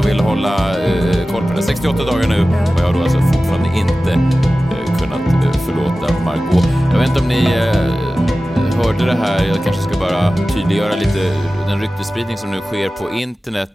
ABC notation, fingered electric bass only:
X:1
M:4/4
L:1/16
Q:"Swing 16ths" 1/4=109
K:Gmix
V:1 name="Fingered electric bass" clef=bass
C,, z4 z _B,,, z4 z B,,,3 z | F,,,4- F,,, z C,,2 F,,,4- F,,, z C,,2- | C,, z4 z C,, z8 F,, | C,,4- C,, z G,,,2 C,,4- C,, z G,,,2- |
G,,, z4 z G,,, z3 G,,, z4 z | G,,,12 z4 |]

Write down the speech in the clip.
vill hålla eh, koll på det. 68 dagar nu Ja. och jag har då alltså fortfarande inte eh, kunnat eh, förlåta Margot. Jag vet inte om ni eh, hörde det här, jag kanske ska bara tydliggöra lite den ryktesspridning som nu sker på internet.